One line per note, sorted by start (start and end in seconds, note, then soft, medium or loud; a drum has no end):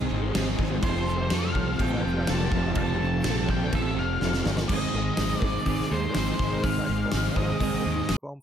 0.00 0.35 G#2 loud
0.00 0.12 D#3 medium
0.00 0.32 G#3 medium
0.00 0.12 C4 loud
0.00 0.79 G#4 medium
0.00 4.66 C5 medium
0.00 0.80 D#5 medium
0.00 0.79 C6 medium
0.08 0.33 G#1 medium
0.08 0.36 G#3 medium
0.08 0.35 D#4 medium
0.08 0.36 G#4 medium
0.12 0.35 D#3 medium
0.12 0.35 C4 medium
0.33 0.57 G#1 medium
0.33 0.82 G#2 medium
0.33 0.61 D#3 medium
0.33 0.81 G#3 medium
0.33 0.61 C4 medium
0.33 0.58 D#4 medium
0.33 0.56 G#4 medium
0.33 snare loud
0.33 crash medium
0.38 0.58 G#3 medium
0.57 0.81 G#1 medium
0.57 0.82 G#3 medium
0.57 0.83 C4 medium
0.57 0.82 D#4 medium
0.57 0.81 G#4 medium
0.57 kick medium
0.62 0.83 D#3 medium
0.82 1.27 F1 loud
0.82 1.31 F2 medium
0.82 1.09 C3 loud
0.82 1.29 F3 loud
0.82 1.08 F3 loud
0.82 1.09 C4 medium
0.82 1.08 F4 loud
0.82 4.66 G4 medium
0.82 1.06 A4 loud
0.82 1.33 C5 medium
0.82 4.66 F5 medium
0.82 4.66 A5 medium
0.82 kick loud
0.82 crash medium
1.06 1.33 F3 medium
1.06 1.31 C4 medium
1.06 1.32 F4 medium
1.06 1.33 A4 medium
1.11 1.32 C3 medium
1.30 1.79 F2 medium
1.30 1.54 F2 loud
1.30 1.57 C3 medium
1.30 1.77 F3 medium
1.30 1.56 F3 medium
1.30 1.57 C4 medium
1.30 1.55 F4 medium
1.30 1.54 A4 medium
1.30 1.82 F5 loud
1.30 snare loud
1.30 crash medium
1.54 1.77 C2 medium
1.54 1.79 C3 medium
1.54 1.81 F3 medium
1.54 1.79 C4 medium
1.54 1.79 F4 medium
1.54 1.80 A4 medium
1.54 kick medium
1.78 2.02 A1 medium
1.78 2.27 F2 medium
1.78 2.06 C3 loud
1.78 2.25 F3 medium
1.78 2.03 F3 loud
1.78 2.05 C4 medium
1.78 2.03 F4 loud
1.78 2.02 A4 loud
1.78 2.30 G5 loud
1.78 kick medium
1.78 crash medium
2.03 2.27 F1 medium
2.03 2.28 F3 medium
2.03 2.27 C4 medium
2.03 2.27 F4 medium
2.03 2.28 A4 medium
2.07 2.28 C3 medium
2.26 2.51 F1 medium
2.26 2.76 F2 medium
2.26 2.54 C3 medium
2.26 2.73 F3 medium
2.26 2.52 F3 medium
2.26 2.53 C4 medium
2.26 2.51 F4 medium
2.26 2.49 A4 medium
2.26 snare loud
2.26 crash medium
2.31 2.77 A5 loud
2.50 2.74 F1 loud
2.50 2.78 F3 medium
2.50 2.75 C4 medium
2.50 2.76 F4 medium
2.50 2.77 A4 medium
2.50 kick medium
2.55 2.77 C3 medium
2.75 3.21 F1 loud
2.75 3.23 F2 medium
2.75 3.02 C3 loud
2.75 3.23 F3 medium
2.75 3.02 C4 medium
2.75 3.00 F4 loud
2.75 2.98 A4 loud
2.75 3.50 A5 loud
2.75 kick loud
2.75 crash medium
2.79 3.00 F3 loud
2.99 3.25 C3 medium
2.99 3.26 F3 medium
2.99 3.25 C4 medium
2.99 3.26 F4 medium
2.99 3.27 A4 medium
3.24 3.69 A#1 loud
3.24 3.72 F2 medium
3.24 3.49 C3 medium
3.24 3.70 F3 medium
3.24 3.47 F3 medium
3.24 3.50 C4 medium
3.24 3.48 F4 medium
3.24 3.46 A4 medium
3.24 snare loud
3.24 crash medium
3.47 3.74 C3 medium
3.47 3.74 F3 medium
3.47 3.72 C4 medium
3.47 3.73 F4 medium
3.47 3.74 A4 medium
3.47 3.75 G5 medium
3.47 kick medium
3.72 3.95 A1 loud
3.72 4.20 F2 loud
3.72 3.98 C3 loud
3.72 4.19 F3 loud
3.72 3.96 F3 loud
3.72 3.99 C4 loud
3.72 3.97 F4 loud
3.72 3.95 A4 loud
3.72 3.98 E5 medium
3.72 kick medium
3.72 crash medium
3.96 4.19 F1 medium
3.96 4.21 C3 medium
3.96 4.22 F3 medium
3.96 4.21 C4 medium
3.96 4.22 F4 medium
3.96 4.23 A4 medium
3.96 4.43 F5 medium
4.21 4.44 F1 medium
4.21 4.68 F2 medium
4.21 4.45 C3 medium
4.21 4.68 F3 medium
4.21 4.43 F3 medium
4.21 4.47 C4 medium
4.21 4.46 F4 medium
4.21 4.44 A4 medium
4.21 snare medium
4.33 snare medium
4.44 4.68 G1 medium
4.44 4.69 C3 medium
4.44 4.68 F3 medium
4.44 4.69 F4 medium
4.44 4.68 A4 medium
4.44 snare medium
4.49 4.70 C4 medium
4.57 snare medium
4.68 4.84 G#1 medium
4.68 5.66 G#2 medium
4.68 5.18 G#2 medium
4.68 5.18 D#3 medium
4.68 4.95 D#3 loud
4.68 4.97 G#3 loud
4.68 4.94 G#3 loud
4.68 4.96 C4 medium
4.68 4.95 D#4 loud
4.68 8.17 G#4 medium
4.68 8.17 C5 medium
4.68 5.36 D#5 medium
4.68 8.17 D#5 medium
4.68 6.62 C6 medium
4.68 kick loud
4.68 crash loud
4.73 4.94 G#4 loud
4.94 5.09 G#1 medium
4.94 5.18 D#3 medium
4.94 5.20 G#3 medium
4.94 5.17 G#3 medium
4.94 5.18 C4 medium
4.94 5.19 D#4 medium
4.94 5.20 G#4 medium
5.17 5.33 G#1 medium
5.17 6.15 G#2 medium
5.17 5.92 D#3 loud
5.17 5.45 G#3 medium
5.17 5.90 G#3 medium
5.17 5.43 C4 medium
5.17 5.43 D#4 medium
5.17 5.42 G#4 medium
5.17 snare loud
5.17 open hi-hat medium
5.36 5.67 D5 medium
5.42 5.57 G#1 medium
5.42 5.66 G#3 medium
5.42 5.68 C4 medium
5.42 5.68 D#4 medium
5.42 5.68 G#4 medium
5.42 kick medium
5.66 5.82 G#1 medium
5.66 6.15 G#2 medium
5.66 6.15 D#3 medium
5.66 5.92 G#3 medium
5.66 5.92 C4 loud
5.66 5.90 D#4 loud
5.66 5.89 G#4 loud
5.66 5.92 D5 medium
5.66 kick medium
5.66 open hi-hat medium
5.90 6.06 D#2 medium
5.90 6.16 D#3 medium
5.90 6.17 G#3 medium
5.90 6.13 G#3 medium
5.90 6.15 C4 medium
5.90 6.15 D#4 medium
5.90 6.16 G#4 medium
5.90 6.13 C5 medium
6.14 6.30 G#1 medium
6.14 6.63 G#2 medium
6.14 6.41 D#3 medium
6.14 6.62 G#3 medium
6.14 6.38 G#3 medium
6.14 6.64 C4 medium
6.14 6.64 D#4 medium
6.14 6.65 G#4 medium
6.14 6.65 C5 medium
6.14 snare loud
6.14 open hi-hat medium
6.39 6.55 G#1 medium
6.39 6.64 D#3 medium
6.39 6.65 G#3 medium
6.39 kick medium
6.62 6.79 G#1 loud
6.62 7.11 G#2 medium
6.62 7.12 D#3 medium
6.62 6.91 D#3 loud
6.62 6.89 G#3 medium
6.62 6.89 C4 medium
6.62 6.87 D#4 medium
6.62 6.86 G#4 medium
6.62 7.37 F5 loud
6.62 8.17 D6 medium
6.62 kick loud
6.62 open hi-hat medium
6.66 6.89 G#3 loud
6.87 7.04 G#1 medium
6.87 7.14 G#3 medium
6.87 7.10 G#3 medium
6.87 7.12 C4 medium
6.87 7.13 D#4 medium
6.87 7.14 G#4 medium
6.92 7.13 D#3 medium
7.11 7.28 G#1 medium
7.11 8.09 G#2 medium
7.11 7.87 D#3 medium
7.11 7.38 G#3 medium
7.11 7.84 G#3 loud
7.11 7.38 C4 medium
7.11 7.36 D#4 medium
7.11 snare loud
7.11 open hi-hat medium
7.15 7.35 G#4 medium
7.36 7.51 G#1 medium
7.36 7.60 G#3 medium
7.36 7.61 C4 medium
7.36 7.61 D#4 medium
7.36 7.62 G#4 medium
7.36 8.17 D#5 medium
7.36 kick medium
7.60 7.76 G#1 medium
7.60 8.09 G#2 medium
7.60 8.09 D#3 medium
7.60 7.87 G#3 loud
7.60 7.87 C4 loud
7.60 7.85 D#4 loud
7.60 7.84 G#4 loud
7.60 kick medium
7.60 open hi-hat medium
7.85 8.00 D#2 medium
7.85 8.10 D#3 medium
7.85 8.11 G#3 medium
7.85 8.08 G#3 medium
7.85 8.10 C4 medium
7.85 8.10 D#4 medium
7.85 8.11 G#4 medium
8.09 8.17 G#1 medium
8.09 8.17 G#2 medium
8.09 8.17 D#3 medium
8.09 8.17 G#3 medium
8.09 8.17 C4 medium
8.09 8.17 D#4 medium
8.09 8.17 G#4 medium
8.09 snare loud
8.09 open hi-hat medium